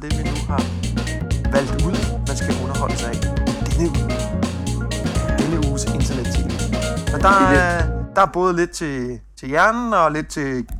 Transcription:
0.10 fingered electric bass A#1, analog synth pad A#2 G#3 C#4, tonewheel organ A#3, kick, closed hi-hat, high conga
0.25 tonewheel organ F4, snare
0.35 closed hi-hat
0.49 fingered electric bass F2
0.58 snare, closed hi-hat
0.83 fingered electric bass A#1, closed hi-hat, high conga
0.96 tonewheel organ A#3, snare
1.07 tonewheel organ D#4, closed hi-hat
1.21 tonewheel organ A#3, low conga
1.31 fingered electric bass A#1, kick, closed hi-hat
1.45 tonewheel organ C#4, kick, high conga
1.55 tonewheel organ A#3, snare, closed hi-hat
1.69 fingered electric bass A#1, tonewheel organ G#3
1.79 kick, closed hi-hat
1.93 snare
2.02 fingered electric bass A#1, tonewheel organ A#3, kick, closed hi-hat, high conga
2.27 closed hi-hat
2.41 fingered electric bass F2, tonewheel organ C#4, closed hi-hat
2.50 tonewheel organ A#3, snare, closed hi-hat
2.74 fingered electric bass A#1, tonewheel organ A#3, closed hi-hat, high conga
2.89 tonewheel organ F4, snare
2.98 tonewheel organ A#3, closed hi-hat
3.13 closed hi-hat, low conga
3.22 fingered electric bass A#1, tonewheel organ C#4, kick, closed hi-hat
3.36 tonewheel organ C#4, kick, high conga
3.47 snare, closed hi-hat
3.61 fingered electric bass A#1, tonewheel organ A#3
3.71 kick, closed hi-hat
3.85 closed hi-hat
3.94 fingered electric bass A#1, tonewheel organ A#3, kick, closed hi-hat, high conga
4.09 tonewheel organ F4, digital synth lead D#5, snare
4.19 closed hi-hat
4.33 fingered electric bass F2
4.43 snare, closed hi-hat
4.67 fingered electric bass A#1, closed hi-hat, high conga
4.81 tonewheel organ A#3
4.91 tonewheel organ D#4, closed hi-hat
5.04 tonewheel organ A#3, snare, low conga
5.15 fingered electric bass A#1, digital synth lead D#5, kick, closed hi-hat
5.28 tonewheel organ C#4, kick, high conga
5.38 tonewheel organ A#3, snare, closed hi-hat
5.53 fingered electric bass A#1, tonewheel organ G#3
5.62 kick, closed hi-hat
5.87 fingered electric bass A#1, tonewheel organ A#3, closed hi-hat, high conga
6.00 kick, closed hi-hat
6.10 snare
6.24 fingered electric bass F2, tonewheel organ C#4, closed hi-hat
6.35 tonewheel organ A#3, kick, closed hi-hat
6.49 snare
6.59 fingered electric bass A#1, tonewheel organ A#3, closed hi-hat, high conga
6.72 tonewheel organ F4, digital synth lead D#5, snare
6.82 tonewheel organ A#3, digital synth lead D#5, closed hi-hat
6.96 closed hi-hat, low conga
7.07 fingered electric bass A#1, tonewheel organ C#4, digital synth lead A#4, kick, closed hi-hat
7.20 tonewheel organ C#4, digital synth lead C#5, kick, high conga
7.31 digital synth lead C#5, snare, closed hi-hat
7.45 fingered electric bass A#1, tonewheel organ A#3
7.55 kick, closed hi-hat
7.70 closed hi-hat
7.79 fingered electric bass A#1, tonewheel organ A#3, kick

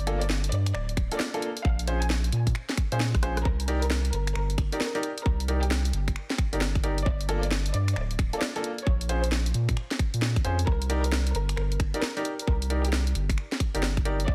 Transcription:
Already playing: sub bass G1
0.07 grand piano A#3 D4 F4 A4, closed hi-hat
0.21 violin section D5, closed hi-hat
0.30 snare
0.44 closed hi-hat
0.52 sub bass G2, violin section D5, closed hi-hat
0.66 finger snap, closed hi-hat
0.74 sub bass D1, violin section D5, finger snap
0.89 closed hi-hat
0.97 sub bass D1, finger snap, kick, closed hi-hat
1.12 grand piano A#3 D4 F4 A4, closed hi-hat
1.20 violin section D5, snare
1.34 grand piano A#3 D4 F4 A4, closed hi-hat
1.42 closed hi-hat
1.57 closed hi-hat
1.65 sub bass A#1, violin section F5, kick
1.79 closed hi-hat
1.87 grand piano C#4 F4 G#4 C5, closed hi-hat
2.02 violin section G#5, closed hi-hat
2.10 snare
2.24 closed hi-hat
2.32 sub bass A#2, closed hi-hat
2.47 kick, closed hi-hat
2.55 finger snap
2.69 snare, closed hi-hat
2.78 finger snap, kick, closed hi-hat
2.92 sub bass A#2, grand piano C#4 F4 G#4 C5, closed hi-hat
3.00 snare
3.15 sub bass A#1, kick, cross-stick, closed hi-hat
3.23 grand piano C#4 F4 G#4 C5, cross-stick, closed hi-hat
3.37 cross-stick, closed hi-hat
3.45 sub bass C2, violin section A#4, kick
3.60 closed hi-hat
3.68 grand piano D#4 G4 A#4 D5, closed hi-hat
3.82 violin section A#4, closed hi-hat
3.90 snare
4.05 closed hi-hat
4.13 sub bass G1, violin section A#4, closed hi-hat
4.27 finger snap, closed hi-hat
4.35 sub bass G1, violin section A#4, finger snap
4.50 closed hi-hat
4.58 sub bass G1, finger snap, kick, closed hi-hat
4.72 grand piano D#4 G4 A#4 D5, closed hi-hat
4.81 violin section A#4, snare
4.95 grand piano D#4 G4 A#4 D5, closed hi-hat
5.03 closed hi-hat
5.18 closed hi-hat
5.26 sub bass C2, violin section A#4, kick
5.40 closed hi-hat
5.48 grand piano D#4 G4 A#4 D5, closed hi-hat
5.63 violin section G4, closed hi-hat
5.71 snare
5.85 closed hi-hat
5.93 sub bass G1, closed hi-hat
6.08 finger snap, kick, closed hi-hat
6.16 finger snap
6.30 snare, closed hi-hat
6.38 finger snap, kick, closed hi-hat
6.53 sub bass G1, grand piano D#4 G4 A#4 D5, closed hi-hat
6.61 snare
6.75 sub bass G1, kick, closed hi-hat
6.84 sub bass G1, grand piano D#4 G4 A#4 D5, closed hi-hat
6.98 closed hi-hat
7.06 sub bass G1, violin section D5, kick
7.21 closed hi-hat
7.29 grand piano A#3 D4 F4 A4, closed hi-hat
7.43 violin section D5, closed hi-hat
7.51 snare
7.66 closed hi-hat
7.74 sub bass G2, violin section D5, closed hi-hat
7.88 finger snap, closed hi-hat
7.96 sub bass D1, violin section D5, finger snap
8.11 closed hi-hat
8.19 sub bass D1, finger snap, kick, closed hi-hat
8.33 grand piano A#3 D4 F4 A4, closed hi-hat
8.41 violin section D5, snare
8.56 grand piano A#3 D4 F4 A4, closed hi-hat
8.64 closed hi-hat
8.78 closed hi-hat
8.87 sub bass A#1, violin section C#5, kick
9.01 closed hi-hat
9.09 grand piano C#4 F4 G#4 C5, closed hi-hat
9.24 violin section C5, closed hi-hat
9.32 snare
9.46 closed hi-hat
9.54 sub bass A#2, closed hi-hat
9.69 finger snap, kick, closed hi-hat
9.77 finger snap
9.91 snare, closed hi-hat
9.99 finger snap, kick, closed hi-hat
10.14 sub bass A#2, closed hi-hat
10.22 snare
10.36 sub bass F1, kick, closed hi-hat
10.45 sub bass F2, grand piano C#4 F4 G#4 C5, closed hi-hat
10.59 closed hi-hat
10.67 sub bass C2, violin section A#4, kick
10.82 closed hi-hat
10.90 grand piano D#4 G4 A#4 D5, closed hi-hat
11.04 violin section A#4, closed hi-hat
11.12 snare
11.27 closed hi-hat
11.35 sub bass G1, violin section A#4, closed hi-hat
11.49 finger snap, closed hi-hat
11.57 sub bass G1, violin section A#4, finger snap
11.72 closed hi-hat
11.80 sub bass G1, finger snap, kick, closed hi-hat
11.94 grand piano D#4 G4 A#4 D5, closed hi-hat
12.02 violin section A#4, snare
12.17 grand piano D#4 G4 A#4 D5, closed hi-hat
12.25 closed hi-hat
12.39 closed hi-hat
12.47 sub bass C2, violin section A#4, kick
12.62 closed hi-hat
12.70 grand piano D#4 G4 A#4 D5, closed hi-hat
12.84 violin section G4, closed hi-hat
12.93 snare
13.07 closed hi-hat
13.15 sub bass G1, closed hi-hat
13.29 finger snap, kick, closed hi-hat
13.38 finger snap
13.52 snare, closed hi-hat
13.60 finger snap, kick, closed hi-hat
13.74 sub bass G1, grand piano D#4 G4 A#4 D5, closed hi-hat
13.83 snare
13.97 sub bass G1, kick, closed hi-hat
14.05 sub bass G1, grand piano D#4 G4 A#4 D5, closed hi-hat
14.20 closed hi-hat
14.28 sub bass G1, violin section D5, kick

